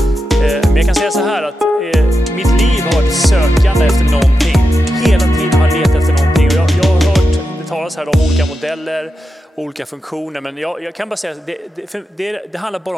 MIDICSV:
0, 0, Header, 1, 6, 480
1, 0, Start_track
1, 0, Key_signature, -6, "minor"
1, 0, Tempo, 652174
1, 1426, Time_signature, 4, 2, 24, 8
1, 7450, End_track
2, 0, Start_track
2, 0, Title_t, "Soft synth lead"
2, 0, Program_c, 0, 80
2, 227, Note_on_c, 0, 70, 87
2, 333, Note_off_c, 0, 70, 0
2, 708, Note_on_c, 0, 68, 74
2, 814, Note_off_c, 0, 68, 0
2, 1186, Note_on_c, 0, 68, 84
2, 1293, Note_off_c, 0, 68, 0
2, 7450, End_track
3, 0, Start_track
3, 0, Title_t, "Synth stab"
3, 0, Program_c, 1, 62
3, 0, Note_on_c, 1, 56, 83
3, 0, Note_on_c, 1, 61, 75
3, 0, Note_on_c, 1, 65, 75
3, 0, Note_on_c, 1, 68, 87
3, 199, Note_off_c, 1, 56, 0
3, 200, Note_off_c, 1, 61, 0
3, 201, Note_off_c, 1, 65, 0
3, 201, Note_off_c, 1, 68, 0
3, 222, Note_on_c, 1, 56, 80
3, 224, Note_on_c, 1, 61, 71
3, 225, Note_on_c, 1, 65, 72
3, 227, Note_on_c, 1, 68, 87
3, 447, Note_off_c, 1, 56, 0
3, 448, Note_off_c, 1, 61, 0
3, 449, Note_off_c, 1, 65, 0
3, 450, Note_off_c, 1, 68, 0
3, 464, Note_on_c, 1, 56, 96
3, 466, Note_on_c, 1, 61, 89
3, 467, Note_on_c, 1, 65, 89
3, 468, Note_on_c, 1, 68, 110
3, 634, Note_off_c, 1, 56, 0
3, 635, Note_off_c, 1, 61, 0
3, 636, Note_off_c, 1, 65, 0
3, 636, Note_off_c, 1, 68, 0
3, 839, Note_on_c, 1, 56, 83
3, 840, Note_on_c, 1, 61, 75
3, 841, Note_on_c, 1, 65, 72
3, 842, Note_on_c, 1, 68, 92
3, 945, Note_off_c, 1, 56, 0
3, 946, Note_off_c, 1, 61, 0
3, 946, Note_off_c, 1, 65, 0
3, 947, Note_off_c, 1, 68, 0
3, 1421, Note_on_c, 1, 58, 95
3, 1423, Note_on_c, 1, 61, 84
3, 1424, Note_on_c, 1, 65, 88
3, 1425, Note_on_c, 1, 70, 103
3, 1766, Note_off_c, 1, 58, 0
3, 1767, Note_off_c, 1, 61, 0
3, 1767, Note_off_c, 1, 65, 0
3, 1768, Note_off_c, 1, 70, 0
3, 1796, Note_on_c, 1, 58, 81
3, 1798, Note_on_c, 1, 61, 71
3, 1800, Note_on_c, 1, 65, 72
3, 1801, Note_on_c, 1, 70, 87
3, 1948, Note_off_c, 1, 58, 0
3, 1949, Note_off_c, 1, 61, 0
3, 1950, Note_off_c, 1, 65, 0
3, 1951, Note_off_c, 1, 70, 0
3, 2142, Note_on_c, 1, 58, 77
3, 2144, Note_on_c, 1, 61, 71
3, 2145, Note_on_c, 1, 65, 74
3, 2146, Note_on_c, 1, 70, 87
3, 2313, Note_off_c, 1, 58, 0
3, 2314, Note_off_c, 1, 61, 0
3, 2315, Note_off_c, 1, 65, 0
3, 2315, Note_off_c, 1, 70, 0
3, 2382, Note_on_c, 1, 58, 96
3, 2384, Note_on_c, 1, 61, 88
3, 2384, Note_on_c, 1, 65, 89
3, 2386, Note_on_c, 1, 70, 106
3, 2726, Note_off_c, 1, 58, 0
3, 2727, Note_off_c, 1, 61, 0
3, 2727, Note_off_c, 1, 65, 0
3, 2728, Note_off_c, 1, 70, 0
3, 2758, Note_on_c, 1, 58, 80
3, 2759, Note_on_c, 1, 61, 72
3, 2760, Note_on_c, 1, 65, 73
3, 2761, Note_on_c, 1, 70, 85
3, 2909, Note_off_c, 1, 58, 0
3, 2909, Note_off_c, 1, 61, 0
3, 2910, Note_off_c, 1, 65, 0
3, 2911, Note_off_c, 1, 70, 0
3, 3344, Note_on_c, 1, 58, 98
3, 3345, Note_on_c, 1, 63, 84
3, 3347, Note_on_c, 1, 66, 87
3, 3347, Note_on_c, 1, 70, 110
3, 3514, Note_off_c, 1, 58, 0
3, 3515, Note_off_c, 1, 63, 0
3, 3516, Note_off_c, 1, 66, 0
3, 3516, Note_off_c, 1, 70, 0
3, 3718, Note_on_c, 1, 58, 82
3, 3720, Note_on_c, 1, 63, 75
3, 3721, Note_on_c, 1, 66, 74
3, 3722, Note_on_c, 1, 70, 92
3, 4040, Note_off_c, 1, 58, 0
3, 4040, Note_off_c, 1, 63, 0
3, 4041, Note_off_c, 1, 66, 0
3, 4042, Note_off_c, 1, 70, 0
3, 4064, Note_on_c, 1, 58, 78
3, 4064, Note_on_c, 1, 63, 70
3, 4067, Note_on_c, 1, 66, 74
3, 4069, Note_on_c, 1, 70, 88
3, 4288, Note_off_c, 1, 58, 0
3, 4288, Note_off_c, 1, 63, 0
3, 4289, Note_off_c, 1, 66, 0
3, 4291, Note_off_c, 1, 70, 0
3, 4302, Note_on_c, 1, 58, 95
3, 4304, Note_on_c, 1, 63, 89
3, 4306, Note_on_c, 1, 66, 89
3, 4307, Note_on_c, 1, 70, 104
3, 4473, Note_off_c, 1, 58, 0
3, 4474, Note_off_c, 1, 63, 0
3, 4475, Note_off_c, 1, 66, 0
3, 4476, Note_off_c, 1, 70, 0
3, 4680, Note_on_c, 1, 58, 77
3, 4681, Note_on_c, 1, 63, 75
3, 4682, Note_on_c, 1, 66, 73
3, 4684, Note_on_c, 1, 70, 92
3, 4830, Note_off_c, 1, 58, 0
3, 4831, Note_off_c, 1, 63, 0
3, 4831, Note_off_c, 1, 66, 0
3, 4832, Note_off_c, 1, 70, 0
3, 5023, Note_on_c, 1, 58, 74
3, 5025, Note_on_c, 1, 63, 69
3, 5027, Note_on_c, 1, 66, 71
3, 5028, Note_on_c, 1, 70, 87
3, 5194, Note_off_c, 1, 58, 0
3, 5195, Note_off_c, 1, 63, 0
3, 5195, Note_off_c, 1, 66, 0
3, 5196, Note_off_c, 1, 70, 0
3, 5263, Note_on_c, 1, 58, 87
3, 5266, Note_on_c, 1, 63, 82
3, 5268, Note_on_c, 1, 66, 81
3, 5271, Note_on_c, 1, 70, 98
3, 5409, Note_off_c, 1, 58, 0
3, 5410, Note_off_c, 1, 63, 0
3, 5412, Note_off_c, 1, 66, 0
3, 5413, Note_off_c, 1, 70, 0
3, 5984, Note_on_c, 1, 58, 93
3, 5985, Note_on_c, 1, 63, 84
3, 5987, Note_on_c, 1, 66, 85
3, 5990, Note_on_c, 1, 70, 99
3, 6169, Note_off_c, 1, 58, 0
3, 6169, Note_off_c, 1, 63, 0
3, 6171, Note_off_c, 1, 66, 0
3, 6172, Note_off_c, 1, 70, 0
3, 7450, End_track
4, 0, Start_track
4, 0, Title_t, "String section"
4, 0, Program_c, 2, 48
4, 1427, Note_on_c, 2, 53, 71
4, 1428, Note_on_c, 2, 49, 78
4, 1428, Note_on_c, 2, 58, 72
4, 1428, Note_on_c, 2, 65, 90
4, 3327, Note_off_c, 2, 53, 0
4, 3328, Note_off_c, 2, 49, 0
4, 3328, Note_off_c, 2, 65, 0
4, 3344, Note_on_c, 2, 51, 81
4, 3345, Note_on_c, 2, 66, 90
4, 5238, Note_off_c, 2, 58, 0
4, 5246, Note_off_c, 2, 51, 0
4, 5246, Note_off_c, 2, 66, 0
4, 5263, Note_on_c, 2, 51, 72
4, 5264, Note_on_c, 2, 54, 66
4, 5264, Note_on_c, 2, 58, 64
4, 5264, Note_on_c, 2, 66, 82
4, 5488, Note_off_c, 2, 51, 0
4, 5488, Note_off_c, 2, 54, 0
4, 5488, Note_off_c, 2, 58, 0
4, 5488, Note_off_c, 2, 66, 0
4, 7450, End_track
5, 0, Start_track
5, 0, Title_t, "808-style bass"
5, 0, Program_c, 3, 38
5, 0, Note_on_c, 3, 30, 96
5, 91, Note_off_c, 3, 30, 0
5, 227, Note_on_c, 3, 32, 87
5, 345, Note_off_c, 3, 32, 0
5, 467, Note_on_c, 3, 32, 110
5, 677, Note_off_c, 3, 32, 0
5, 1426, Note_on_c, 3, 34, 108
5, 1637, Note_off_c, 3, 34, 0
5, 1800, Note_on_c, 3, 32, 84
5, 2011, Note_off_c, 3, 32, 0
5, 2145, Note_on_c, 3, 34, 88
5, 2263, Note_off_c, 3, 34, 0
5, 2386, Note_on_c, 3, 34, 110
5, 2715, Note_off_c, 3, 34, 0
5, 2761, Note_on_c, 3, 35, 90
5, 3064, Note_off_c, 3, 35, 0
5, 3106, Note_on_c, 3, 34, 102
5, 3317, Note_off_c, 3, 34, 0
5, 3345, Note_on_c, 3, 39, 112
5, 3556, Note_off_c, 3, 39, 0
5, 3720, Note_on_c, 3, 37, 88
5, 3931, Note_off_c, 3, 37, 0
5, 4066, Note_on_c, 3, 39, 85
5, 4184, Note_off_c, 3, 39, 0
5, 4305, Note_on_c, 3, 39, 100
5, 4634, Note_off_c, 3, 39, 0
5, 4679, Note_on_c, 3, 41, 97
5, 4983, Note_off_c, 3, 41, 0
5, 5026, Note_on_c, 3, 39, 96
5, 5237, Note_off_c, 3, 39, 0
5, 5266, Note_on_c, 3, 39, 103
5, 5411, Note_off_c, 3, 39, 0
5, 5986, Note_on_c, 3, 39, 97
5, 6209, Note_off_c, 3, 39, 0
5, 7450, End_track
6, 0, Start_track
6, 0, Title_t, "Drums"
6, 119, Note_on_c, 9, 82, 60
6, 192, Note_off_c, 9, 82, 0
6, 225, Note_on_c, 9, 82, 51
6, 226, Note_on_c, 9, 42, 60
6, 229, Note_on_c, 9, 38, 115
6, 299, Note_off_c, 9, 82, 0
6, 300, Note_off_c, 9, 42, 0
6, 302, Note_off_c, 9, 38, 0
6, 359, Note_on_c, 9, 82, 73
6, 432, Note_off_c, 9, 82, 0
6, 464, Note_on_c, 9, 82, 72
6, 467, Note_on_c, 9, 36, 90
6, 469, Note_on_c, 9, 42, 67
6, 537, Note_off_c, 9, 82, 0
6, 540, Note_off_c, 9, 36, 0
6, 542, Note_off_c, 9, 42, 0
6, 600, Note_on_c, 9, 82, 54
6, 674, Note_off_c, 9, 82, 0
6, 705, Note_on_c, 9, 82, 53
6, 706, Note_on_c, 9, 42, 68
6, 708, Note_on_c, 9, 38, 76
6, 779, Note_off_c, 9, 82, 0
6, 780, Note_off_c, 9, 42, 0
6, 782, Note_off_c, 9, 38, 0
6, 842, Note_on_c, 9, 82, 70
6, 915, Note_off_c, 9, 82, 0
6, 1425, Note_on_c, 9, 42, 78
6, 1425, Note_on_c, 9, 82, 63
6, 1426, Note_on_c, 9, 36, 110
6, 1498, Note_off_c, 9, 82, 0
6, 1499, Note_off_c, 9, 42, 0
6, 1500, Note_off_c, 9, 36, 0
6, 1558, Note_on_c, 9, 82, 51
6, 1632, Note_off_c, 9, 82, 0
6, 1666, Note_on_c, 9, 42, 62
6, 1740, Note_off_c, 9, 42, 0
6, 1800, Note_on_c, 9, 82, 67
6, 1873, Note_off_c, 9, 82, 0
6, 1905, Note_on_c, 9, 82, 75
6, 1906, Note_on_c, 9, 42, 79
6, 1979, Note_off_c, 9, 82, 0
6, 1980, Note_off_c, 9, 42, 0
6, 2040, Note_on_c, 9, 82, 57
6, 2114, Note_off_c, 9, 82, 0
6, 2145, Note_on_c, 9, 42, 62
6, 2146, Note_on_c, 9, 82, 50
6, 2148, Note_on_c, 9, 38, 111
6, 2219, Note_off_c, 9, 42, 0
6, 2220, Note_off_c, 9, 82, 0
6, 2222, Note_off_c, 9, 38, 0
6, 2280, Note_on_c, 9, 82, 74
6, 2354, Note_off_c, 9, 82, 0
6, 2384, Note_on_c, 9, 82, 73
6, 2386, Note_on_c, 9, 36, 91
6, 2388, Note_on_c, 9, 42, 65
6, 2457, Note_off_c, 9, 82, 0
6, 2460, Note_off_c, 9, 36, 0
6, 2462, Note_off_c, 9, 42, 0
6, 2520, Note_on_c, 9, 82, 50
6, 2593, Note_off_c, 9, 82, 0
6, 2625, Note_on_c, 9, 82, 56
6, 2626, Note_on_c, 9, 42, 66
6, 2627, Note_on_c, 9, 36, 107
6, 2699, Note_off_c, 9, 42, 0
6, 2699, Note_off_c, 9, 82, 0
6, 2701, Note_off_c, 9, 36, 0
6, 2761, Note_on_c, 9, 82, 73
6, 2835, Note_off_c, 9, 82, 0
6, 2866, Note_on_c, 9, 37, 93
6, 2866, Note_on_c, 9, 42, 79
6, 2866, Note_on_c, 9, 82, 74
6, 2939, Note_off_c, 9, 37, 0
6, 2939, Note_off_c, 9, 82, 0
6, 2940, Note_off_c, 9, 42, 0
6, 3001, Note_on_c, 9, 82, 54
6, 3075, Note_off_c, 9, 82, 0
6, 3105, Note_on_c, 9, 42, 46
6, 3105, Note_on_c, 9, 82, 49
6, 3107, Note_on_c, 9, 36, 91
6, 3179, Note_off_c, 9, 42, 0
6, 3179, Note_off_c, 9, 82, 0
6, 3180, Note_off_c, 9, 36, 0
6, 3239, Note_on_c, 9, 82, 77
6, 3242, Note_on_c, 9, 38, 125
6, 3312, Note_off_c, 9, 82, 0
6, 3316, Note_off_c, 9, 38, 0
6, 3342, Note_on_c, 9, 82, 65
6, 3346, Note_on_c, 9, 36, 111
6, 3346, Note_on_c, 9, 42, 77
6, 3415, Note_off_c, 9, 82, 0
6, 3419, Note_off_c, 9, 36, 0
6, 3419, Note_off_c, 9, 42, 0
6, 3475, Note_on_c, 9, 82, 51
6, 3549, Note_off_c, 9, 82, 0
6, 3586, Note_on_c, 9, 42, 64
6, 3659, Note_off_c, 9, 42, 0
6, 3718, Note_on_c, 9, 82, 70
6, 3720, Note_on_c, 9, 36, 100
6, 3791, Note_off_c, 9, 82, 0
6, 3793, Note_off_c, 9, 36, 0
6, 3824, Note_on_c, 9, 82, 78
6, 3826, Note_on_c, 9, 42, 78
6, 3897, Note_off_c, 9, 82, 0
6, 3900, Note_off_c, 9, 42, 0
6, 3959, Note_on_c, 9, 82, 56
6, 4032, Note_off_c, 9, 82, 0
6, 4064, Note_on_c, 9, 42, 61
6, 4064, Note_on_c, 9, 65, 70
6, 4064, Note_on_c, 9, 82, 49
6, 4138, Note_off_c, 9, 42, 0
6, 4138, Note_off_c, 9, 65, 0
6, 4138, Note_off_c, 9, 82, 0
6, 4198, Note_on_c, 9, 82, 76
6, 4272, Note_off_c, 9, 82, 0
6, 4303, Note_on_c, 9, 82, 70
6, 4305, Note_on_c, 9, 36, 87
6, 4306, Note_on_c, 9, 42, 65
6, 4377, Note_off_c, 9, 82, 0
6, 4379, Note_off_c, 9, 36, 0
6, 4380, Note_off_c, 9, 42, 0
6, 4440, Note_on_c, 9, 82, 54
6, 4514, Note_off_c, 9, 82, 0
6, 4544, Note_on_c, 9, 42, 66
6, 4545, Note_on_c, 9, 82, 57
6, 4618, Note_off_c, 9, 42, 0
6, 4619, Note_off_c, 9, 82, 0
6, 4679, Note_on_c, 9, 36, 99
6, 4681, Note_on_c, 9, 82, 71
6, 4753, Note_off_c, 9, 36, 0
6, 4755, Note_off_c, 9, 82, 0
6, 4786, Note_on_c, 9, 38, 58
6, 4787, Note_on_c, 9, 42, 80
6, 4787, Note_on_c, 9, 65, 50
6, 4787, Note_on_c, 9, 82, 72
6, 4859, Note_off_c, 9, 38, 0
6, 4860, Note_off_c, 9, 42, 0
6, 4860, Note_off_c, 9, 65, 0
6, 4860, Note_off_c, 9, 82, 0
6, 4920, Note_on_c, 9, 38, 65
6, 4923, Note_on_c, 9, 82, 55
6, 4993, Note_off_c, 9, 38, 0
6, 4996, Note_off_c, 9, 82, 0
6, 5026, Note_on_c, 9, 38, 92
6, 5026, Note_on_c, 9, 42, 47
6, 5027, Note_on_c, 9, 82, 51
6, 5100, Note_off_c, 9, 38, 0
6, 5100, Note_off_c, 9, 42, 0
6, 5100, Note_off_c, 9, 82, 0
6, 5159, Note_on_c, 9, 38, 94
6, 5159, Note_on_c, 9, 65, 80
6, 5159, Note_on_c, 9, 82, 79
6, 5233, Note_off_c, 9, 38, 0
6, 5233, Note_off_c, 9, 65, 0
6, 5233, Note_off_c, 9, 82, 0
6, 5265, Note_on_c, 9, 82, 87
6, 5266, Note_on_c, 9, 36, 107
6, 5266, Note_on_c, 9, 38, 91
6, 5339, Note_off_c, 9, 36, 0
6, 5339, Note_off_c, 9, 38, 0
6, 5339, Note_off_c, 9, 82, 0
6, 5985, Note_on_c, 9, 82, 80
6, 5986, Note_on_c, 9, 36, 112
6, 5986, Note_on_c, 9, 49, 89
6, 6058, Note_off_c, 9, 82, 0
6, 6060, Note_off_c, 9, 36, 0
6, 6060, Note_off_c, 9, 49, 0
6, 7450, End_track
0, 0, End_of_file